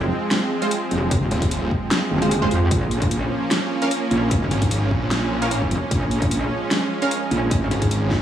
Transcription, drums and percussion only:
0.31 snare loud
0.31 closed hi-hat medium
0.62 closed hi-hat medium
0.71 closed hi-hat medium
0.91 closed hi-hat medium
1.11 kick loud
1.11 closed hi-hat medium
1.31 closed hi-hat medium
1.42 kick loud
1.42 closed hi-hat medium
1.51 closed hi-hat medium
1.71 kick medium
1.91 snare loud
1.91 closed hi-hat medium
2.22 closed hi-hat soft
2.31 closed hi-hat medium
2.42 kick medium
2.51 closed hi-hat medium
2.71 kick loud
2.71 closed hi-hat medium
2.91 closed hi-hat medium
3.02 kick loud
3.02 closed hi-hat medium
3.11 closed hi-hat medium
3.51 snare loud
3.51 closed hi-hat medium
3.82 closed hi-hat soft
3.91 closed hi-hat medium
4.11 closed hi-hat medium
4.31 kick loud
4.31 closed hi-hat medium
4.51 closed hi-hat medium
4.62 kick loud
4.62 closed hi-hat medium
4.71 closed hi-hat medium
4.91 kick medium
5.11 snare loud
5.11 closed hi-hat medium
5.42 closed hi-hat medium
5.51 closed hi-hat medium
5.62 kick medium
5.71 closed hi-hat medium
5.91 kick loud
5.91 closed hi-hat medium
6.11 closed hi-hat medium
6.22 kick loud
6.22 closed hi-hat soft
6.31 closed hi-hat medium
6.71 snare loud
6.71 closed hi-hat medium
7.02 closed hi-hat soft
7.11 closed hi-hat medium
7.31 closed hi-hat medium
7.51 kick loud
7.51 closed hi-hat medium
7.71 closed hi-hat medium
7.82 kick loud
7.82 closed hi-hat medium
7.91 closed hi-hat medium
8.11 kick medium
8.11 snare medium

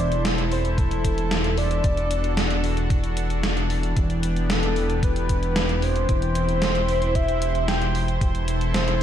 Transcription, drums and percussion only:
0.12 closed hi-hat soft
0.25 snare loud
0.25 closed hi-hat medium
0.38 closed hi-hat soft
0.52 open hi-hat medium
0.65 closed hi-hat soft
0.78 kick loud
0.78 closed hi-hat medium
0.91 closed hi-hat soft
1.04 kick medium
1.04 closed hi-hat loud
1.18 closed hi-hat soft
1.31 snare loud
1.31 closed hi-hat medium
1.44 closed hi-hat soft
1.58 open hi-hat medium
1.71 closed hi-hat soft
1.84 kick loud
1.84 closed hi-hat medium
1.97 closed hi-hat soft
2.11 closed hi-hat medium
2.24 closed hi-hat soft
2.37 snare loud
2.37 closed hi-hat medium
2.51 closed hi-hat soft
2.64 open hi-hat medium
2.77 closed hi-hat soft
2.90 kick loud
2.90 closed hi-hat medium
3.04 closed hi-hat soft
3.17 closed hi-hat medium
3.30 closed hi-hat soft
3.43 snare loud
3.43 closed hi-hat medium
3.57 closed hi-hat soft
3.70 open hi-hat medium
3.83 closed hi-hat soft
3.97 kick loud
3.97 closed hi-hat medium
4.10 closed hi-hat soft
4.23 closed hi-hat medium
4.36 closed hi-hat soft
4.50 snare loud
4.50 closed hi-hat medium
4.63 closed hi-hat soft
4.76 open hi-hat medium
4.90 closed hi-hat soft
5.03 kick loud
5.03 closed hi-hat medium
5.16 closed hi-hat soft
5.29 kick medium
5.29 closed hi-hat medium
5.43 closed hi-hat soft
5.56 snare loud
5.56 closed hi-hat medium
5.69 closed hi-hat soft
5.82 open hi-hat medium
5.96 closed hi-hat soft
6.09 kick loud
6.09 closed hi-hat medium
6.22 closed hi-hat soft
6.35 closed hi-hat medium
6.49 closed hi-hat soft
6.62 snare loud
6.62 closed hi-hat medium
6.75 closed hi-hat soft
6.88 open hi-hat medium
7.02 closed hi-hat soft
7.15 kick loud
7.15 closed hi-hat medium
7.28 closed hi-hat soft
7.42 closed hi-hat medium
7.55 closed hi-hat soft
7.68 snare loud
7.68 closed hi-hat medium
7.82 closed hi-hat soft
7.95 open hi-hat medium
8.08 closed hi-hat soft
8.21 kick loud
8.21 closed hi-hat medium
8.35 closed hi-hat soft
8.48 closed hi-hat medium
8.61 closed hi-hat soft
8.74 snare loud
8.74 closed hi-hat medium
8.88 closed hi-hat soft

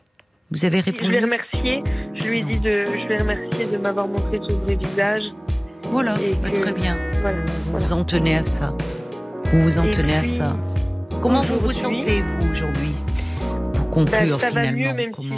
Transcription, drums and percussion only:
1.54 kick loud
1.54 closed hi-hat loud
1.86 kick medium
1.86 closed hi-hat medium
2.20 snare loud
2.20 closed hi-hat medium
2.53 kick medium
2.53 closed hi-hat medium
2.86 closed hi-hat loud
3.19 kick medium
3.19 closed hi-hat medium
3.52 snare loud
3.52 closed hi-hat medium
3.84 closed hi-hat medium
4.18 kick loud
4.18 closed hi-hat loud
4.49 kick medium
4.49 closed hi-hat medium
4.68 kick medium
4.83 snare loud
4.83 closed hi-hat medium
5.17 closed hi-hat medium
5.48 kick medium
5.48 closed hi-hat loud
5.83 closed hi-hat medium
6.15 snare loud
6.15 closed hi-hat medium
6.32 kick medium
6.48 closed hi-hat medium
6.81 kick loud
6.81 closed hi-hat loud
7.13 kick medium
7.13 closed hi-hat medium
7.47 snare loud
7.47 closed hi-hat medium
7.80 kick loud
7.80 closed hi-hat medium
8.14 closed hi-hat medium
8.47 kick medium
8.47 closed hi-hat medium
8.79 snare loud
8.79 closed hi-hat medium
9.12 closed hi-hat medium
9.45 kick loud
9.45 closed hi-hat loud
9.77 kick medium
9.77 closed hi-hat medium
9.96 kick medium
10.11 snare loud
10.11 closed hi-hat medium
10.45 closed hi-hat medium
10.76 kick medium
10.76 closed hi-hat loud
11.11 closed hi-hat medium
11.43 snare loud
11.43 closed hi-hat medium
11.60 kick medium
11.76 closed hi-hat medium
12.09 kick loud
12.09 closed hi-hat loud
12.40 kick medium
12.40 closed hi-hat medium
12.75 snare loud
12.75 closed hi-hat medium
13.08 kick loud
13.08 closed hi-hat medium
13.41 closed hi-hat loud
13.74 kick medium
13.74 closed hi-hat medium
14.07 snare loud
14.07 closed hi-hat medium
14.39 closed hi-hat medium

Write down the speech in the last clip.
Vous avez Je l'ai répondu remercié. Je lui ai Non. dit de, je l'ai remercié de m'avoir montré son vrai visage. Voilà, bah, que- très bien. voilà, vous vous, voilà. en tenez à ça. Vous vous en Et tenez puis, à ça. Comment vous vous sentez, vous, aujourd'hui Pour Bah, conclure, ça va mieux, même comment...